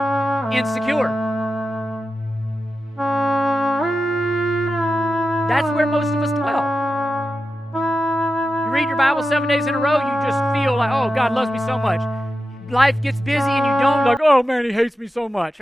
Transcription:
Already playing: A2 C#4
0.45 A3
2.98 C#4
3.83 F4
4.68 E4
5.54 D4
6.41 C#4
7.74 E4
8.14 A2
9.07 D4
9.94 C#4
10.71 A#3
10.82 A3
13.36 C#4

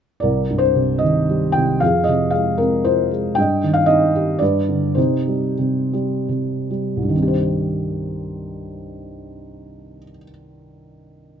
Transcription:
0.20 C2 A#4 D5
0.50 G2
0.58 C5
0.75 C3
0.98 D#5
1.03 D#3
1.29 G3
1.52 G5
1.56 C3
1.80 F2 G#4 F5
2.04 D#5
2.08 C3
2.30 G#3 F5
2.58 C4 A#4
2.84 F4 C5
3.11 G#3
3.35 G2 G5
3.40 D#5
3.63 D#3
3.73 F5
3.86 D#4 D#5
4.16 G4
4.39 G2 B4 D5
4.69 D3
4.95 C3 D#4 C5
5.28 G3
5.59 C3
5.93 G3
6.29 C3
6.71 G3
6.97 C2
7.03 G2
7.09 D#3
7.15 C4
7.22 G4
7.28 C5

